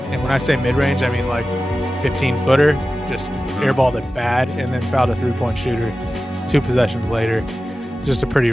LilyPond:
<<
  \new Staff \with { instrumentName = "Violin section" } { \time 3/4 \key fis \major \tempo 4 = 43 b'4 ais'4 gis'8 fis'8 | fis'2. | }
  \new Staff \with { instrumentName = "Harp" } { \time 3/4 \key fis \major << { <fis, fis' fis''>16 fis16 d'16 fis'16 b'16 d''16 fis''16 d''16 fis'16 fis16 d'16 fis16~ | fis2. | } \\ { r2. | <fis, fis cis' fis' ais' fis''>2. | } >> }
  \new Staff \with { instrumentName = "Violin section" } { \time 3/4 \key fis \major <d' fis'>2. | <cis' fis'>2. | }
  \new Staff \with { instrumentName = "Viola section" } { \clef bass \time 3/4 \key fis \major <fis b>2. | <fis ais>2. | }
  \new Staff \with { instrumentName = "Cello section" } { \clef bass \time 3/4 \key fis \major fis,2. | fis,2. | }
>>